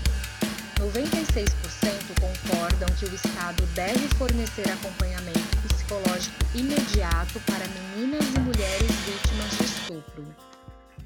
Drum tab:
CC |----------------|----------------|----------------|----------------|
RD |x-x-x-x-x-x-x-x-|x-x-x-x-x-x-x-x-|x-x-x-x-x-x-x-x-|x-x-x-x-x-x-x-x-|
SD |----o------oo---|----o------oo---|----o------oo---|----o-------o---|
FT |----------------|----------------|----------------|----------------|
BD |o-------o-----o-|o-------o-----o-|o-------o-----o-|o-------o-----o-|

CC |----------------|----------------|x-x-x-x-x-x-x-x-|
RD |x-x-x-x-x-x-x-x-|x-x-x-x---------|----------------|
SD |----o------oo---|----o-------o---|----o------oo---|
FT |----------------|--------------o-|----------------|
BD |o-------o-----o-|o---------------|o--o----o-------|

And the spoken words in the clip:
96% concordam que o Estado deve fornecer acompanhamento psicológico imediato para meninas e mulheres vítimas de estupro.